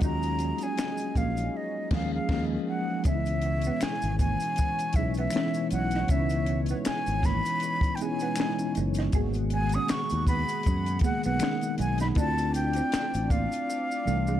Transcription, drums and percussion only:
0.01 kick, closed hi-hat, maracas
0.23 closed hi-hat, maracas
0.39 closed hi-hat, maracas
0.58 closed hi-hat, maracas
0.78 finger snap, snare, closed hi-hat, maracas
0.98 closed hi-hat, maracas
1.15 kick, closed hi-hat, maracas
1.37 closed hi-hat, maracas
1.91 kick, snare, crash
2.29 kick, snare, crash
3.04 kick, closed hi-hat, maracas
3.26 closed hi-hat, maracas
3.42 closed hi-hat
3.62 closed hi-hat, maracas
3.81 finger snap, snare, closed hi-hat, maracas
3.83 finger snap
4.02 closed hi-hat, maracas
4.19 kick, closed hi-hat, maracas
4.40 closed hi-hat, maracas
4.56 kick, closed hi-hat, maracas
4.79 closed hi-hat, maracas
4.93 kick, closed hi-hat, maracas
5.14 closed hi-hat, maracas
5.30 finger snap, closed hi-hat, maracas
5.36 finger snap, snare
5.54 closed hi-hat, maracas
5.71 closed hi-hat, maracas
5.91 snare, closed hi-hat, maracas
6.08 kick, closed hi-hat, maracas
6.29 closed hi-hat, maracas
6.46 closed hi-hat
6.66 closed hi-hat, maracas
6.85 finger snap, snare, closed hi-hat, maracas
6.87 finger snap
7.06 closed hi-hat, maracas
7.23 kick, snare, closed hi-hat, maracas
7.45 closed hi-hat, maracas
7.60 closed hi-hat, maracas
7.81 kick, closed hi-hat, maracas
7.97 closed hi-hat, maracas
8.19 closed hi-hat, maracas
8.36 finger snap, closed hi-hat, maracas
8.40 finger snap, snare
8.59 closed hi-hat, maracas
8.75 closed hi-hat, maracas
8.94 closed hi-hat, maracas
8.98 snare
9.12 kick, closed hi-hat, maracas
9.34 closed hi-hat, maracas
9.50 closed hi-hat
9.69 closed hi-hat, maracas
9.88 finger snap, snare, closed hi-hat, maracas
10.09 closed hi-hat, maracas
10.27 kick, closed hi-hat, maracas
10.48 closed hi-hat, maracas
10.63 kick, closed hi-hat, maracas
10.86 closed hi-hat, maracas
10.99 kick, closed hi-hat
11.04 maracas
11.23 closed hi-hat, maracas
11.39 finger snap, snare, closed hi-hat, maracas
11.44 finger snap
11.61 closed hi-hat, maracas
11.78 closed hi-hat, maracas
11.98 snare, closed hi-hat, maracas
12.15 kick, closed hi-hat, maracas
12.38 closed hi-hat, maracas
12.54 closed hi-hat, maracas
12.73 closed hi-hat, maracas
12.92 finger snap, snare, closed hi-hat, maracas
13.14 closed hi-hat, maracas
13.30 kick, closed hi-hat, maracas
13.52 closed hi-hat, maracas
13.70 maracas
13.91 maracas
14.07 maracas
14.27 maracas

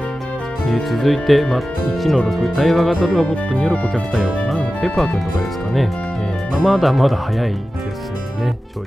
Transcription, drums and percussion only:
0.00 frame drum
0.39 frame drum
0.58 frame drum
1.18 frame drum
1.58 frame drum
1.77 frame drum
2.37 frame drum
2.76 frame drum
2.96 frame drum
3.56 frame drum
3.95 frame drum
4.15 frame drum
4.74 frame drum
5.14 frame drum
5.34 frame drum
5.94 frame drum
6.34 frame drum
6.53 frame drum
7.14 frame drum
7.54 frame drum
7.74 frame drum
8.35 frame drum

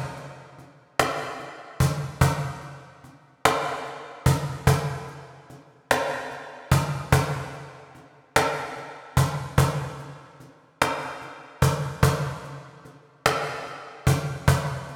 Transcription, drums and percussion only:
0.17 cajon slap
0.58 cajon slap
0.99 cajon slap
1.39 cajon slap
1.80 cajon bass
2.21 cajon bass
2.62 cajon slap
3.04 cajon slap
3.45 cajon slap
3.86 cajon slap
4.26 cajon bass
4.67 cajon bass
5.08 cajon slap
5.50 cajon slap
5.91 cajon slap
6.31 cajon slap
6.71 cajon bass
7.12 cajon bass
7.53 cajon slap
7.95 cajon slap
8.36 cajon slap
8.76 cajon slap
9.17 cajon bass
9.58 cajon bass
9.99 cajon slap
10.40 cajon slap
10.82 cajon slap
11.22 cajon slap
11.62 cajon bass
12.03 cajon bass
12.44 cajon slap
12.85 cajon slap
13.26 cajon slap
13.66 cajon slap
14.07 cajon bass
14.48 cajon bass
14.89 cajon slap

